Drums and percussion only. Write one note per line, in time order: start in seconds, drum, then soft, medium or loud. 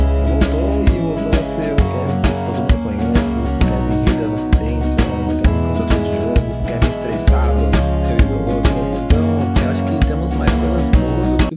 0.25 snare soft
0.41 kick medium
0.41 snare loud
0.41 hi-hat pedal medium
0.71 snare soft
0.87 kick loud
0.87 snare soft
1.17 snare soft
1.33 kick medium
1.33 snare loud
1.33 hi-hat pedal medium
1.62 snare soft
1.78 kick loud
1.78 snare soft
2.08 snare soft
2.24 kick medium
2.24 snare loud
2.24 hi-hat pedal medium
2.53 snare soft
2.69 kick loud
2.69 snare soft
2.99 snare soft
3.15 kick medium
3.15 snare loud
3.15 hi-hat pedal medium
3.45 snare soft
3.61 kick loud
3.61 snare soft
3.90 snare soft
4.07 kick medium
4.07 snare loud
4.07 hi-hat pedal medium
4.36 snare soft
4.52 kick loud
4.52 snare soft
4.67 snare soft
4.82 snare soft
4.98 kick medium
4.98 snare loud
4.98 hi-hat pedal medium
5.28 snare soft
5.44 kick loud
5.44 snare soft
5.74 snare soft
5.90 kick medium
5.90 snare loud
5.90 hi-hat pedal medium
6.19 snare soft
6.36 kick loud
6.36 snare soft
6.51 snare soft
6.65 snare soft
6.82 kick medium
6.82 snare loud
6.82 hi-hat pedal medium
7.11 snare soft
7.27 kick loud
7.27 snare soft
7.42 snare soft
7.57 snare soft
7.73 kick medium
7.73 snare loud
7.73 hi-hat pedal medium
8.03 snare soft
8.19 kick loud
8.19 snare soft
8.49 snare soft
8.65 kick medium
8.65 snare loud
8.65 hi-hat pedal medium
8.95 snare soft
9.10 kick loud
9.10 snare soft
9.40 snare soft
9.56 kick medium
9.56 snare loud
9.56 hi-hat pedal medium
9.86 snare soft
10.01 kick loud
10.01 snare soft
10.31 snare soft
10.47 kick medium
10.47 snare loud
10.47 hi-hat pedal medium
10.77 snare soft
10.93 kick loud
10.93 snare soft
11.23 snare soft
11.39 kick medium
11.39 snare loud
11.39 hi-hat pedal medium